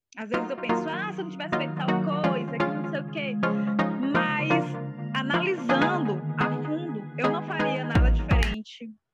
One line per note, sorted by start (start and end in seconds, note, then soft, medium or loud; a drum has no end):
0.33 2.22 D#3 medium
0.33 2.22 F#3 medium
0.33 0.52 F#3 medium
0.33 0.52 A#3 medium
0.33 0.52 D#4 medium
0.33 4.11 F4 medium
0.33 0.53 F4 medium
0.69 1.13 F#3 medium
0.69 1.13 A#3 medium
0.69 1.13 D#4 medium
0.69 1.13 F4 medium
1.52 1.71 F#3 medium
1.52 1.71 A#3 medium
1.52 1.71 D#4 medium
1.52 1.72 F4 medium
1.88 2.07 F#3 medium
1.88 2.07 A#3 medium
1.88 2.07 D#4 medium
1.88 2.07 F#4 medium
2.24 4.13 C#3 medium
2.24 2.43 F3 medium
2.24 2.43 G#3 medium
2.24 4.13 G#3 medium
2.24 2.43 C#4 medium
2.24 2.43 F4 medium
2.60 3.04 F3 medium
2.60 3.04 G#3 medium
2.60 3.04 C#4 medium
2.60 3.04 F4 loud
3.43 3.62 F3 medium
3.43 3.62 G#3 medium
3.43 3.62 C#4 medium
3.43 3.62 F4 medium
3.79 3.98 F3 medium
3.79 3.98 G#3 medium
3.79 3.98 C#4 medium
3.79 3.98 D#4 loud
4.14 5.79 D3 medium
4.14 4.33 F3 medium
4.14 5.80 A#3 medium
4.14 4.33 A#3 medium
4.14 4.33 D4 medium
4.14 5.79 F4 medium
4.14 4.33 F4 loud
4.50 4.94 F3 medium
4.50 4.94 A#3 medium
4.50 4.94 D4 medium
4.50 4.94 F4 medium
5.34 5.52 F3 medium
5.34 5.52 A#3 medium
5.34 5.52 D4 medium
5.34 5.53 F4 medium
5.69 5.81 F3 medium
5.69 5.81 A#3 medium
5.69 5.81 D4 medium
5.69 5.80 G#4 medium
5.81 7.93 D#3 medium
5.81 6.29 G#3 loud
5.81 7.93 B3 medium
5.81 6.29 B3 medium
5.81 6.29 D#4 medium
5.81 7.93 G#4 medium
5.81 6.29 G#4 loud
6.40 6.84 G#3 medium
6.40 6.84 B3 medium
6.40 6.85 D#4 medium
6.40 6.85 G#4 medium
7.24 7.43 G#3 medium
7.24 7.43 B3 medium
7.24 7.43 D#4 medium
7.24 7.43 G#4 loud
7.59 7.78 G#3 medium
7.59 7.78 B3 medium
7.59 7.78 D#4 medium
7.59 7.79 G#4 medium
7.95 8.54 D#3 medium
7.95 8.14 F#3 medium
7.95 8.54 F#3 medium
7.95 8.14 A#3 medium
7.95 8.14 D#4 medium
7.95 8.14 F4 medium
7.95 8.54 F4 medium
7.95 kick loud
8.31 8.54 F#3 medium
8.31 8.54 A#3 medium
8.31 8.54 D#4 medium
8.31 8.54 G#4 medium
8.31 kick medium
8.43 finger snap loud